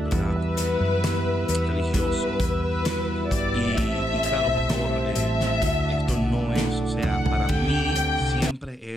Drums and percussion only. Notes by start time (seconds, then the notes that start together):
0.12 kick, closed hi-hat
0.58 closed hi-hat
1.04 snare, closed hi-hat
1.49 closed hi-hat
1.94 kick, closed hi-hat
2.40 kick, closed hi-hat
2.85 snare, closed hi-hat
3.31 kick, closed hi-hat
3.78 kick, closed hi-hat
4.23 closed hi-hat
4.70 snare, closed hi-hat
5.16 closed hi-hat
5.40 snare
5.62 kick, closed hi-hat
6.08 kick, closed hi-hat
6.56 snare
7.03 mid tom
7.26 floor tom
7.49 kick, crash
7.96 closed hi-hat
8.42 snare, closed hi-hat